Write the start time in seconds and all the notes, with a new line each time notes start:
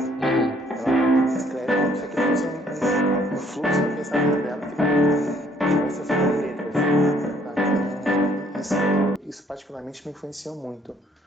0.22 C3 C4 E4 G4
0.38 muted clean electric guitar stroke
0.71 muted clean electric guitar stroke
0.86 C3 C4 E4 G4
1.19 muted clean electric guitar stroke
1.35 muted clean electric guitar stroke
1.68 G2 G3 B3 D4
1.84 muted clean electric guitar stroke
2.17 G2 G3 B3 D4
2.33 muted clean electric guitar stroke
2.67 muted clean electric guitar stroke
2.82 G2 G3 B3 D4
3.16 muted clean electric guitar stroke
3.31 muted clean electric guitar stroke
3.64 D3 F#3 A3 D4
3.81 muted clean electric guitar stroke
4.14 D3 F#3 A3 D4
4.30 muted clean electric guitar stroke
4.62 muted clean electric guitar stroke
4.79 D3 F#3 A3 D4
5.12 muted clean electric guitar stroke
5.27 muted clean electric guitar stroke
5.61 D3 F#3 A3 D4
5.76 muted clean electric guitar stroke
6.10 D3 F#3 A3 D4
6.27 muted clean electric guitar stroke
6.59 muted clean electric guitar stroke
6.75 D3 F#3 A3 D4
7.08 muted clean electric guitar stroke
7.24 muted clean electric guitar stroke
7.57 G2 G3 B3 D4
7.73 muted clean electric guitar stroke
8.06 G2 G3 B3 D4
8.22 muted clean electric guitar stroke
8.55 muted clean electric guitar stroke
8.71 G2 G3 B3 D4
9.03 muted clean electric guitar stroke